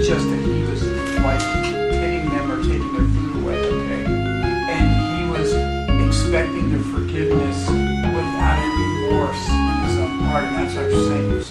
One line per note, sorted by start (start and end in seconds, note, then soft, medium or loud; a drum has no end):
0.09 0.42 C#2 medium
0.09 0.30 C#4 medium
0.09 0.78 A#4 medium
0.45 0.78 G#1 medium
0.45 0.56 F4 medium
0.63 0.74 F#4 medium
0.81 0.98 C#2 medium
0.81 0.92 F4 medium
0.81 1.19 C#5 medium
0.99 1.21 C#4 medium
1.17 1.34 G#1 medium
1.17 1.72 F5 loud
1.36 1.47 D#4 medium
1.53 1.87 C#2 medium
1.53 1.65 F4 medium
1.73 1.83 G#4 medium
1.73 2.41 F5 medium
1.91 2.24 C#2 medium
1.91 2.12 F4 medium
2.27 2.60 G#1 medium
2.27 2.38 C#4 medium
2.45 2.56 D#4 medium
2.63 2.79 C#2 medium
2.63 2.74 F4 medium
2.81 3.02 C#4 medium
2.99 3.15 G#1 medium
3.17 3.28 C#4 medium
3.34 3.68 C#2 medium
3.34 3.46 F4 medium
3.52 3.64 G#4 medium
3.52 3.69 D#5 medium
3.70 4.04 C#2 medium
3.70 3.93 C#4 medium
3.70 4.07 C#5 medium
4.06 4.40 G#1 medium
4.06 4.18 F4 medium
4.06 4.45 F5 medium
4.26 4.36 F#4 medium
4.43 4.60 C#2 medium
4.43 4.55 F4 medium
4.43 4.81 G#5 medium
4.62 4.84 C#4 medium
4.79 4.96 G#1 medium
4.79 5.16 F5 medium
4.99 5.09 D#4 medium
5.15 5.48 C#2 medium
5.15 5.26 F4 medium
5.34 5.45 G#4 medium
5.34 5.42 D#5 medium
5.52 5.85 C#2 medium
5.52 5.74 F4 medium
5.52 5.90 F5 medium
5.88 6.21 G#1 medium
5.88 5.99 C#4 medium
5.88 6.61 C#5 medium
6.06 6.17 D#4 medium
6.24 6.40 C#2 medium
6.24 6.35 F4 medium
6.43 6.64 C#4 medium
6.60 6.77 G#1 medium
6.78 6.89 C#4 medium
6.96 7.29 F2 medium
6.96 7.07 F4 medium
7.15 7.25 G#4 medium
7.31 7.66 F#2 medium
7.31 7.54 C#4 medium
7.31 7.69 F5 medium
7.31 frame drum medium
7.67 8.02 C#2 medium
7.67 7.79 F4 medium
7.67 8.07 F#5 medium
7.87 7.98 F#4 medium
8.03 8.21 F#2 medium
8.03 8.15 F4 medium
8.03 8.41 G#5 medium
8.03 frame drum medium
8.21 8.44 C#4 medium
8.21 frame drum soft
8.40 8.57 C#2 medium
8.40 8.59 A#5 medium
8.40 frame drum soft
8.57 8.70 D#4 medium
8.57 9.09 B5 medium
8.57 frame drum soft
8.76 9.09 F#2 medium
8.76 8.88 F4 medium
8.95 9.06 G#4 medium
9.10 9.45 F#2 medium
9.10 9.35 F#4 medium
9.10 9.48 A#5 medium
9.10 frame drum medium
9.46 9.81 C#2 medium
9.46 9.60 C#4 medium
9.46 9.84 G#5 medium
9.67 9.78 D#4 medium
9.82 10.01 F#2 medium
9.82 9.96 F4 medium
9.82 10.19 F#5 medium
9.82 frame drum medium
10.02 10.25 C#4 medium
10.02 frame drum soft
10.20 10.37 C#2 medium
10.20 10.71 F#5 medium
10.38 10.50 C#4 medium
10.38 frame drum soft
10.57 10.90 F#2 medium
10.57 10.68 F4 medium
10.75 10.86 G#4 medium
10.93 11.26 G#2 medium
10.93 11.16 D#4 medium
10.93 11.43 B4 medium
10.93 frame drum medium
11.29 11.43 D#2 medium
11.29 11.41 F#4 medium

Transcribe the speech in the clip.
just that he was like hitting them or taking their food away. Okay, and he was expecting the forgiveness without any remorse on his own part, and that's why I was saying it was